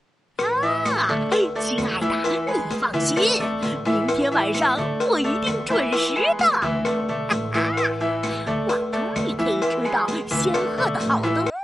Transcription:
0.39 upright bass A1, cowbell, high conga, claves, maracas
0.62 grand piano E3 E4 E5, high conga, maracas
0.85 cowbell, high conga, claves, maracas
1.09 upright bass D2, grand piano A3 A4 D5, maracas
1.32 cowbell, high conga, maracas
1.55 grand piano A3 A4 D5, high conga, maracas
1.78 upright bass E2, cowbell, high conga, claves, maracas
2.01 grand piano E3 E4 E5, high conga, maracas
2.24 grand piano E3 E4 E5, cowbell, high conga, maracas
2.47 grand piano G#3 G#4 B4, high conga, claves, maracas
2.71 cowbell, high conga, maracas
2.93 upright bass D2, grand piano E3 E4 E5, cowbell, high conga, maracas
3.16 grand piano A3 A4 D5, cowbell, high conga, low conga, claves, maracas
3.39 grand piano A3 A4 D5, high conga, low conga, maracas
3.62 upright bass A1, cowbell, high conga, maracas
3.85 grand piano E3 E4 E5, cowbell, high conga, maracas
4.08 cowbell, high conga, claves, maracas
4.31 grand piano E3 E4 E5, high conga, maracas
4.54 cowbell, high conga, claves, maracas
4.77 upright bass D2, grand piano A3 A4 D5, maracas
5.00 cowbell, high conga, maracas
5.24 grand piano A3 A4 D5, high conga, maracas
5.47 upright bass E2, cowbell, high conga, claves, maracas
5.70 grand piano E3 E4 E5, high conga, maracas
5.93 grand piano E3 E4 E5, cowbell, high conga, maracas
6.16 grand piano G#3 G#4 B4, high conga, claves, maracas
6.39 cowbell, high conga, maracas
6.62 upright bass D2, grand piano E3 E4 E5, cowbell, high conga, maracas
6.85 grand piano A3 A4 D5, cowbell, high conga, low conga, claves, maracas
7.08 upright bass B1, grand piano A3 A4 D5, high conga, low conga, maracas
7.31 upright bass A1, cowbell, high conga, maracas
7.54 grand piano E3 E4 E5, cowbell, high conga, maracas
7.77 cowbell, high conga, claves, maracas
8.00 grand piano E3 E4 E5, high conga, maracas
8.23 cowbell, high conga, claves, maracas
8.46 upright bass D2, grand piano A3 A4 D5, maracas
8.69 cowbell, high conga, maracas
8.93 grand piano A3 A4 D5, high conga, maracas
9.16 upright bass E2, cowbell, high conga, claves, maracas
9.39 grand piano E3 E4 E5, high conga, maracas
9.62 grand piano E3 E4 E5, cowbell, high conga, maracas
9.85 grand piano G#3 G#4 B4, high conga, claves, maracas
10.08 cowbell, high conga, maracas
10.31 upright bass D2, grand piano E3 E4 E5, cowbell, maracas
10.54 grand piano A3 A4 D5, cowbell, high conga, low conga, claves, maracas
10.77 upright bass B1, grand piano A3 A4 D5, high conga, low conga, maracas
11.00 upright bass A1, cowbell, high conga, maracas
11.23 grand piano E3 E4 E5, cowbell, high conga, maracas
11.46 cowbell, high conga, claves, maracas

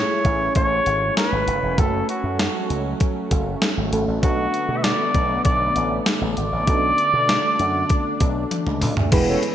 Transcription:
Already playing: fm electric piano A3 C#4 E4 G#4, analog synth pad A3 C#4 G#4, flugelhorn C#5
0.25 slap bass A1, kick, closed hi-hat
0.55 slap bass A1, flugelhorn C#5, kick, closed hi-hat
0.86 slap bass G#1, closed hi-hat
1.17 flugelhorn B4, snare, closed hi-hat
1.32 slap bass G#1
1.47 slap bass F#1, closed hi-hat
1.63 slap bass E1
1.77 slap bass F#1, analog synth pad F#3, fm electric piano A3 C#4 F#4 A4, flugelhorn A4, kick, closed hi-hat
2.09 flugelhorn F#4, closed hi-hat
2.24 slap bass F#2
2.39 flugelhorn F#4, snare, closed hi-hat
2.70 slap bass C#2, closed hi-hat
3.00 kick, closed hi-hat
3.31 slap bass F#1, kick, closed hi-hat
3.62 snare, closed hi-hat
3.77 slap bass G#1
3.92 slap bass G#1, fm electric piano A3 C#4 F#4 A4, closed hi-hat
4.08 slap bass A1
4.22 slap bass B1, analog synth pad D3 B3, fm electric piano B3 D4 F#4 A4, flugelhorn F#4, kick, closed hi-hat
4.54 closed hi-hat
4.69 slap bass B2
4.77 flugelhorn E5
4.83 flugelhorn D5, snare, closed hi-hat
5.15 slap bass B1, kick, closed hi-hat
5.45 slap bass B1, flugelhorn D5, kick, closed hi-hat
5.75 slap bass A1, closed hi-hat
6.06 snare, closed hi-hat
6.21 slap bass A1
6.37 slap bass G#1, flugelhorn D5, closed hi-hat
6.52 slap bass A1
6.67 slap bass B1, fm electric piano B3 C#4 F#4 A4, analog synth pad D4, kick, closed hi-hat
6.74 fm electric piano D4
6.98 closed hi-hat
7.14 slap bass B2
7.29 snare, closed hi-hat
7.59 slap bass F#2, closed hi-hat
7.89 kick, closed hi-hat
8.20 slap bass B1, kick, closed hi-hat
8.51 closed hi-hat, high tom
8.66 slap bass C#2, mid tom
8.82 slap bass C#2, mid tom, open hi-hat
8.97 slap bass D2, floor tom
9.11 slap bass E1, analog synth pad E3 G#3 B3, fm electric piano G#3 B3 E4 G#4 B4, kick, closed hi-hat, crash
9.28 analog polysynth C#4 A4 C#5
9.43 closed hi-hat

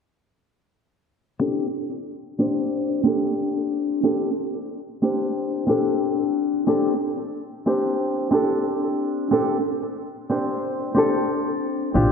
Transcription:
1.39 nylon-string guitar C4 D4 G4 A4
2.39 nylon-string guitar C4 D4 G4 C5
3.03 nylon-string guitar C4 D4 G4 A4
4.03 nylon-string guitar C4 D4 G4 A4
5.02 nylon-string guitar C4 D4 G4 C5
5.67 nylon-string guitar C4 D4 G4 A4
6.67 nylon-string guitar C4 D4 G4 A4
7.66 nylon-string guitar C4 D4 G4 C5
8.31 nylon-string guitar C4 D4 G4 A4
9.31 nylon-string guitar C4 D4 G4 A4
10.29 nylon-string guitar C4 D4 G4 C5
10.94 nylon-string guitar C4 D4 G4 A4
11.94 upright bass A#1, nylon-string guitar C4 D4 F4 G4

